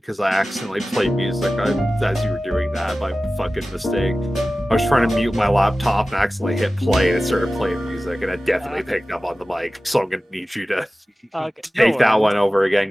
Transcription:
0.31 snare
0.43 snare
0.55 snare
0.80 snare
0.92 snare
1.04 C2 A#3 D4 D#4 F4, brush sweep
1.41 D5, snare, hi-hat pedal
1.65 G3 C4 C#4 D#4, snare
1.77 A1 F5, brush sweep
2.15 D#5, snare, hi-hat pedal
2.37 muted upright bass stroke
2.51 D2 D5, brush sweep
2.74 snare
2.87 C5, snare, hi-hat pedal
3.01 C5
3.12 D#5
3.24 G1, brush sweep
3.48 kick
3.61 snare, hi-hat pedal
3.84 A#3 D4 D#4 F4, muted upright bass stroke
3.97 C2, brush sweep
4.35 D5, snare, hi-hat pedal
4.46 D2
4.58 A#1
4.71 G1 A#3 D4 D#4 F4 F5, brush sweep
5.09 D5, snare, hi-hat pedal
5.31 A#1, snare
5.35 C5
5.44 C2, brush sweep
5.82 snare, hi-hat pedal
6.05 muted upright bass stroke, snare
6.18 G2, brush sweep
6.42 A#3 D4 D#4 F4
6.57 snare, hi-hat pedal
6.81 C3
6.87 A#3
6.93 C2 D4 C5, kick, snare, ride bell
7.00 D#4
7.06 F4
7.30 A#4
7.38 D5
7.46 F5
7.55 A#5
7.65 D6
7.76 F6
7.87 A#6

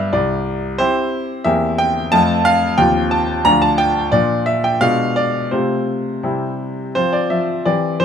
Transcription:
Already playing: G2 B3 D4 G4 D5 E5 F5
0.13 C2 D5
0.78 C4 E4 G4 C5
1.44 E2 A#3 C4 G4 E5
1.78 G5
2.12 F2 A3 C4 F4 A5
2.45 F5
2.78 D#2 F3 C4 F4 G5
3.11 A5
3.45 D2 F3 D4 F4 A#5
3.62 A5
3.78 G5
4.12 A#2 F3 D4 F4 D5
4.46 E5
4.64 G5
4.81 B2 G#3 D4 F4 F5
5.16 D5
5.51 C3 A3 C4 F4 C5
6.23 C3 G3 C4 E4
6.95 F3 C4 F4 C5
7.13 D5
7.30 F3 E5
7.65 E3 C4 G4 D5
8.00 E3 C5

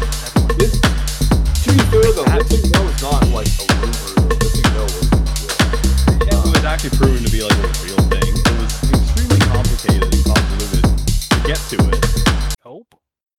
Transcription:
0.02 cross-stick, tambourine
0.12 open hi-hat, shaker
0.26 tambourine
0.36 kick, tambourine, shaker
0.49 cross-stick, closed hi-hat, tambourine
0.60 E1, cross-stick, open hi-hat, shaker
0.73 E1, tambourine
0.83 kick, snare, clap, tambourine
0.98 tambourine
1.08 open hi-hat
1.21 G1, tambourine
1.31 kick, tambourine, shaker
1.44 D2, snare, tambourine
1.55 open hi-hat, shaker
1.69 G2, snare, clap, open hi-hat, tambourine
1.79 kick, snare, clap, tambourine
1.92 cross-stick, tambourine
2.03 D1, open hi-hat
2.17 tambourine
2.26 kick, tambourine, shaker
2.40 cross-stick, tambourine
2.50 C2, open hi-hat, shaker
2.64 C2, tambourine
2.74 kick, snare, clap, tambourine
2.88 tambourine
2.98 open hi-hat
3.11 G1, closed hi-hat, tambourine
3.22 kick, open hi-hat, tambourine
3.36 tambourine
3.46 D1, open hi-hat
3.60 tambourine
3.69 kick, snare, clap, tambourine
3.83 cross-stick, tambourine
3.93 open hi-hat
4.07 tambourine
4.17 kick, tambourine, shaker
4.30 cross-stick, closed hi-hat, tambourine
4.41 E1, cross-stick, open hi-hat
4.54 E1, tambourine
4.65 kick, snare, clap, tambourine
4.79 tambourine
4.88 open hi-hat
5.02 G1, tambourine
5.12 kick, tambourine, shaker
5.25 snare, tambourine
5.36 open hi-hat, shaker
5.49 snare, clap, open hi-hat, tambourine
5.60 kick, snare, clap, tambourine
5.73 cross-stick, tambourine
5.84 C2, open hi-hat
5.98 tambourine
6.08 kick, tambourine, shaker
6.21 cross-stick, tambourine
6.31 C2, open hi-hat, shaker
6.45 C2, tambourine
6.55 kick, snare, clap, tambourine
6.69 tambourine
6.79 open hi-hat
6.92 G1, closed hi-hat, tambourine
7.03 kick, open hi-hat, tambourine
7.17 tambourine
7.27 D1, open hi-hat, shaker
7.40 tambourine
7.50 kick, snare, clap, tambourine
7.64 cross-stick, tambourine
7.74 open hi-hat
7.88 tambourine
7.98 kick, tambourine, shaker
8.11 cross-stick, closed hi-hat, tambourine
8.22 E1, cross-stick, open hi-hat
8.35 E1, tambourine
8.46 kick, snare, clap, tambourine
8.60 tambourine
8.70 open hi-hat
8.83 G1, tambourine
8.93 kick, tambourine
9.07 D2, snare, tambourine
9.17 open hi-hat, shaker
9.30 G2, snare, clap, open hi-hat, tambourine
9.41 kick, snare, clap, tambourine
9.54 cross-stick, tambourine
9.65 D1, open hi-hat, shaker
9.79 tambourine
9.88 kick, tambourine, shaker
10.02 cross-stick, tambourine
10.12 C2, open hi-hat
10.26 C2, tambourine
10.36 kick, snare, clap, tambourine
10.50 tambourine
10.60 open hi-hat, shaker
10.73 G1, tambourine
10.84 kick, tambourine, shaker
10.98 tambourine, shaker
11.07 D1, open hi-hat
11.20 tambourine, shaker
11.31 kick, snare, clap, tambourine
11.45 cross-stick, tambourine
11.55 open hi-hat, shaker
11.69 tambourine
11.79 kick, tambourine, shaker
11.92 cross-stick, closed hi-hat, tambourine
12.03 E1, cross-stick, clap, open hi-hat
12.16 E1, tambourine
12.27 kick, snare, clap, tambourine
12.41 tambourine
12.50 open hi-hat

